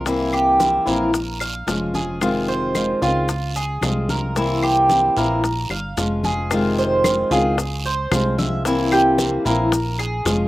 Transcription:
Already playing: analog synth bass C2
0.05 nylon-string guitar C3 E3 A#3 C4 E4, cuban tres E4, high bongo, high conga, long guiro, maracas
0.33 cuban tres G4, high bongo, high conga, claves
0.59 nylon-string guitar E3 A#3 C4 E4, high bongo, high conga, short guiro, maracas
0.86 analog synth bass A#1, nylon-string guitar E3 A#3 C4 E4, cuban tres A#4, high bongo, high conga, short guiro, maracas
1.13 muted nylon-string guitar stroke, high bongo, high conga, long guiro, maracas
1.40 cuban tres F5, high conga, claves, maracas
1.67 analog synth bass F1, nylon-string guitar F3 G#3 C#4 F4, high bongo, low bongo, high conga, short guiro, maracas
1.94 cuban tres G#4, high bongo, high conga, short guiro, maracas
2.21 nylon-string guitar C3 D#3 G#3 C4 F4, high bongo, high conga, long guiro, claves, maracas
2.48 cuban tres C5, high conga
2.75 nylon-string guitar D#3 G#3 C4 F4, high bongo, high conga, short guiro, claves, maracas
3.01 analog synth bass C#2, nylon-string guitar D#3 G#3 C4 F4, cuban tres F4, high conga, short guiro, maracas
3.28 muted nylon-string guitar stroke, high bongo, high conga, long guiro, maracas
3.55 cuban tres G#4, high conga, maracas
3.81 analog synth bass C2, nylon-string guitar F3 G#3 C4 F4, high bongo, low bongo, high conga, short guiro, claves, maracas
4.09 cuban tres A#4, high conga, short guiro, maracas
4.35 nylon-string guitar C3 E3 A#3 C4 E4, cuban tres E4, high bongo, high conga, long guiro, maracas
4.62 cuban tres G4, high bongo, high conga, claves
4.89 nylon-string guitar E3 A#3 C4 E4, high bongo, high conga, short guiro, maracas
5.16 analog synth bass A#1, nylon-string guitar E3 A#3 C4 E4, cuban tres A#4, high bongo, high conga, short guiro, maracas
5.43 muted nylon-string guitar stroke, high bongo, high conga, long guiro, maracas
5.70 analog synth bass G1, cuban tres F5, high conga, claves
5.97 analog synth bass F1, nylon-string guitar F3 G#3 C#4 F4, high bongo, low bongo, high conga, short guiro, maracas
6.23 cuban tres G#4, high bongo, high conga, short guiro, maracas
6.51 nylon-string guitar C3 D#3 G#3 C4 F4, high bongo, high conga, long guiro, claves, maracas
6.77 cuban tres C5, high conga, maracas
7.04 nylon-string guitar D#3 G#3 C4 F4, high bongo, high conga, short guiro, claves, maracas
7.31 analog synth bass C#2, nylon-string guitar D#3 G#3 C4 F4, cuban tres G#4, high conga, short guiro, maracas
7.58 muted nylon-string guitar stroke, high bongo, high conga, long guiro, maracas
7.85 cuban tres C5, high conga, maracas
8.11 analog synth bass C2, nylon-string guitar F3 G#3 C4 F4, high bongo, low bongo, high conga, short guiro, claves, maracas
8.38 cuban tres E5, high conga, short guiro, maracas
8.65 nylon-string guitar C3 E3 A#3 C4 E4, cuban tres E4, high bongo, high conga, long guiro, maracas
8.92 cuban tres G4, high bongo, high conga, claves, maracas
9.18 nylon-string guitar E3 A#3 C4 E4, high bongo, high conga, short guiro, maracas
9.45 analog synth bass A#1, nylon-string guitar E3 A#3 C4 E4, cuban tres A#4, high bongo, high conga, short guiro, maracas
9.72 muted nylon-string guitar stroke, high bongo, high conga, long guiro, maracas
9.99 cuban tres G#4, high bongo, high conga, claves, maracas
10.25 analog synth bass F1, nylon-string guitar F3 G#3 C#4 F4, high bongo, low bongo, high conga, short guiro, maracas

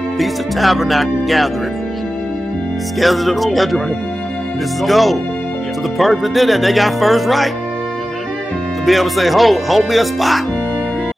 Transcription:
Already playing: grand piano F2 C4 A4 C5, cello C4, violin A4 E5
0.00 grand piano F4
0.24 grand piano C4, cello D4
0.48 grand piano C2, cello C4, violin D5
0.52 violin G4
0.73 grand piano D4
0.99 grand piano E4
1.25 grand piano A#4
1.50 cello A3, grand piano D5, violin E5
1.76 grand piano A#4
2.02 cello G3, grand piano E4
2.28 grand piano D4
2.52 grand piano F2, cello A3, violin F5
2.78 grand piano C4
3.01 cello A#3, grand piano F4
3.28 grand piano A4
3.49 cello A3, violin F4, grand piano C5
3.77 grand piano A4
4.00 cello G3, grand piano F4
4.29 grand piano C4
4.54 grand piano C3, cello F3
4.78 grand piano C4
5.03 grand piano F4
5.28 grand piano A4
5.53 cello A3, violin A4, grand piano C5
5.80 grand piano A4
6.05 cello C4, grand piano F4
6.28 grand piano C4
6.52 grand piano A#2, cello D4, violin A#4 F5
6.80 grand piano D4
7.01 grand piano F4, violin E5
7.27 grand piano A#4
7.50 cello F4, violin D5, grand piano D5
7.75 grand piano A#4
8.01 grand piano F4
8.26 grand piano D4, cello G4
8.49 grand piano F2, cello F4, violin C5 D#5
8.75 grand piano D#4
9.02 grand piano F4, violin F5
9.26 grand piano A4
9.50 cello D4, grand piano D#5, violin G5
9.76 grand piano A4
10.00 cello C4, grand piano F4
10.25 grand piano D#4
10.48 grand piano A#1, cello D4, violin A#4 F5
10.72 grand piano D4
10.95 cello E4, grand piano F4

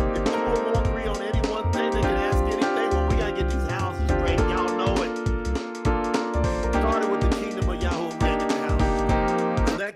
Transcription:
Already playing: grand piano A#3 C4 D#4 G4
0.16 analog synth bass G1, closed hi-hat
0.26 grand piano A#3 C4 D#4 A4, snare, closed hi-hat
0.34 grand piano A#4
0.47 analog synth bass F1
0.56 closed hi-hat
0.75 analog synth bass F1, kick, closed hi-hat
0.85 kick, closed hi-hat
1.05 analog synth bass G1
1.14 closed hi-hat
1.33 analog synth bass F1, kick, closed hi-hat
1.44 snare, closed hi-hat
1.64 analog synth bass F2
1.73 grand piano A#3 C4 D#4 G4, closed hi-hat
1.92 analog synth bass A1, closed hi-hat
2.03 analog synth bass A#1, grand piano C4 D4 F4 G4, kick, closed hi-hat
2.32 analog synth bass C2, kick, closed hi-hat
2.51 closed hi-hat
2.61 grand piano C4 D4 F4 G4, snare, closed hi-hat
2.91 analog synth bass D2, closed hi-hat
3.10 kick, closed hi-hat
3.21 analog synth bass C2, closed hi-hat, high tom
3.40 analog synth bass C2, high tom
3.50 closed hi-hat
3.69 closed hi-hat, mid tom
3.79 closed hi-hat, mid tom
3.99 analog synth bass D2
4.09 analog synth bass G1, grand piano C4 D4 F4 G4, closed hi-hat, floor tom
4.28 analog synth bass F1, closed hi-hat, floor tom
4.38 analog synth bass G1, grand piano A#3 D4 F4 A4, kick, closed hi-hat
4.57 closed hi-hat
4.68 closed hi-hat
4.87 analog synth bass A#1, kick, closed hi-hat
4.97 snare, clap, closed hi-hat
5.16 closed hi-hat
5.26 analog synth bass C2, kick, closed hi-hat
5.45 analog synth bass C2, closed hi-hat
5.55 snare, closed hi-hat
5.75 closed hi-hat
5.85 grand piano A#3 D4 F4 A4, kick, closed hi-hat
6.04 closed hi-hat
6.14 grand piano A#4, snare, clap, closed hi-hat
6.34 analog synth bass D2, grand piano D5, closed hi-hat
6.44 analog synth bass A1, grand piano C5, kick, open hi-hat
6.63 analog synth bass A#1, grand piano A#4, closed hi-hat
6.73 analog synth bass C2, grand piano A#3 D4 D#4 G4, closed hi-hat
6.92 closed hi-hat
7.03 closed hi-hat
7.21 analog synth bass C2, kick, closed hi-hat
7.32 snare, clap, closed hi-hat
7.51 closed hi-hat
7.62 analog synth bass D2, kick, closed hi-hat
7.81 analog synth bass D2, closed hi-hat
7.91 snare, closed hi-hat
8.11 closed hi-hat
8.20 grand piano A#3 D4 D#4 G4, kick, closed hi-hat
8.40 closed hi-hat
8.50 snare, clap, closed hi-hat
8.69 analog synth bass C2, kick, closed hi-hat
8.79 analog synth bass F1, grand piano A#3 D4 D#4 G4, kick, open hi-hat
8.99 analog synth bass G1, closed hi-hat
9.08 analog synth bass F1, analog synth pad F3 D#4 G4 A#4, grand piano A#3 C4 D#4 G4, kick, closed hi-hat
9.28 closed hi-hat
9.38 closed hi-hat
9.57 analog synth bass G1, kick, closed hi-hat
9.68 snare, clap, closed hi-hat

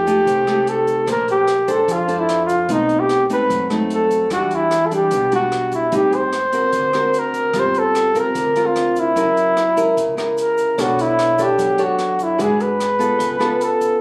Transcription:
Already playing: upright bass F2, nylon-string guitar F3, flugelhorn G4
0.07 nylon-string guitar A3 D#4 G4, kick, closed hi-hat, shaker
0.26 upright bass C2, nylon-string guitar C3, kick, closed hi-hat, shaker
0.47 nylon-string guitar A3 D#4 G4, cross-stick, closed hi-hat, shaker
0.67 flugelhorn A4, closed hi-hat
0.87 kick, closed hi-hat, shaker
1.06 upright bass A#1, nylon-string guitar A#3 D4 A4 C5, kick, cross-stick, closed hi-hat, shaker
1.11 flugelhorn A#4
1.28 flugelhorn G4, closed hi-hat, shaker
1.48 cross-stick, closed hi-hat
1.68 nylon-string guitar D4 A4 C5, kick, closed hi-hat, shaker
1.72 flugelhorn A4
1.88 upright bass F2, nylon-string guitar F3, kick, closed hi-hat, shaker
1.92 flugelhorn F4
2.08 nylon-string guitar D4 A4 C5, closed hi-hat, shaker
2.19 flugelhorn E4
2.29 cross-stick, closed hi-hat
2.46 flugelhorn F4, kick, closed hi-hat, shaker
2.69 upright bass B1, nylon-string guitar B2 A3 C4 D#4, flugelhorn D#4, kick, closed hi-hat, shaker
2.89 closed hi-hat, shaker
3.00 flugelhorn G4
3.09 cross-stick, closed hi-hat
3.30 nylon-string guitar A3 C4 D#4, flugelhorn B4, kick, closed hi-hat, shaker
3.50 upright bass F#2, nylon-string guitar F#3, kick, closed hi-hat, shaker
3.70 nylon-string guitar A3 C4 D#4, cross-stick, closed hi-hat, shaker
3.90 flugelhorn A4, closed hi-hat
4.11 kick, closed hi-hat, shaker
4.30 upright bass E2, nylon-string guitar E3 G3 D4 F#4, flugelhorn F#4, kick, cross-stick, closed hi-hat, shaker
4.51 closed hi-hat, shaker
4.55 flugelhorn E4
4.71 cross-stick, closed hi-hat, shaker
4.86 flugelhorn A4
4.91 nylon-string guitar G3 D4, flugelhorn G4, kick, closed hi-hat, shaker
5.11 upright bass B1, nylon-string guitar B2, kick, closed hi-hat, shaker
5.32 nylon-string guitar G3 D4 F#4, flugelhorn F#4, closed hi-hat, shaker
5.52 cross-stick, closed hi-hat
5.72 flugelhorn E4, kick, closed hi-hat, shaker
5.92 upright bass A1, nylon-string guitar A2 G3 C4 D#4, flugelhorn G4, kick, closed hi-hat, shaker
6.13 flugelhorn C5, closed hi-hat, shaker
6.33 cross-stick, closed hi-hat
6.53 nylon-string guitar C4 F#4 A#4, kick, closed hi-hat, shaker
6.73 upright bass D2, nylon-string guitar D3, kick, closed hi-hat, shaker
6.93 nylon-string guitar C4 F#4 A#4, cross-stick, closed hi-hat, shaker
7.14 closed hi-hat, shaker
7.19 flugelhorn A#4
7.34 kick, closed hi-hat, shaker
7.54 upright bass G1, nylon-string guitar G3 C4 F4, kick, cross-stick, closed hi-hat, shaker
7.59 flugelhorn C5
7.74 closed hi-hat, shaker
7.79 flugelhorn A4
7.95 cross-stick, closed hi-hat, shaker
8.15 nylon-string guitar C4 F4 A#4, kick, closed hi-hat, shaker
8.19 flugelhorn A#4
8.35 upright bass D2, nylon-string guitar D3, kick, closed hi-hat, shaker
8.56 nylon-string guitar C4 F4 A#4, closed hi-hat, shaker
8.66 flugelhorn F4
8.76 cross-stick, closed hi-hat
8.96 kick, closed hi-hat, shaker
9.00 flugelhorn E4
9.16 upright bass F#1, nylon-string guitar F#3 C#4 E4 A#4, kick, closed hi-hat, shaker
9.37 closed hi-hat, shaker
9.57 cross-stick, closed hi-hat, shaker
9.77 nylon-string guitar C#4 E4 A#4, kick, closed hi-hat, shaker
9.97 upright bass C#2, nylon-string guitar C#3, kick, closed hi-hat, shaker
10.17 nylon-string guitar C#4 E4 A#4, cross-stick, closed hi-hat, shaker
10.37 flugelhorn A#4, closed hi-hat, shaker
10.58 kick, closed hi-hat, shaker
10.78 upright bass B1, nylon-string guitar B3 D4 A4 C#5, flugelhorn F#4, tine electric piano C#5, kick, cross-stick, closed hi-hat, shaker
10.99 flugelhorn E4, closed hi-hat, shaker
11.19 cross-stick, closed hi-hat
11.38 nylon-string guitar D4 A4 C#5, kick, closed hi-hat, shaker
11.43 flugelhorn G4
11.59 upright bass F#2, nylon-string guitar F#3, kick, closed hi-hat, shaker
11.78 nylon-string guitar D4 A4 C#5, closed hi-hat, shaker
11.83 flugelhorn F#4
11.99 cross-stick, closed hi-hat
12.19 flugelhorn E4, kick, closed hi-hat, shaker
12.38 upright bass G#1, nylon-string guitar G#3 D4 F#4 B4, flugelhorn G#4, kick, closed hi-hat, shaker
12.60 flugelhorn B4, closed hi-hat, shaker
12.80 cross-stick, closed hi-hat, shaker
12.99 nylon-string guitar B3 F4 A4, kick, closed hi-hat, shaker
13.19 upright bass C#2, nylon-string guitar C#3, tine electric piano B4, kick, closed hi-hat, shaker
13.39 nylon-string guitar B3 F4 A4, cross-stick, closed hi-hat, shaker
13.61 flugelhorn A4, closed hi-hat, shaker
13.81 kick, closed hi-hat, shaker

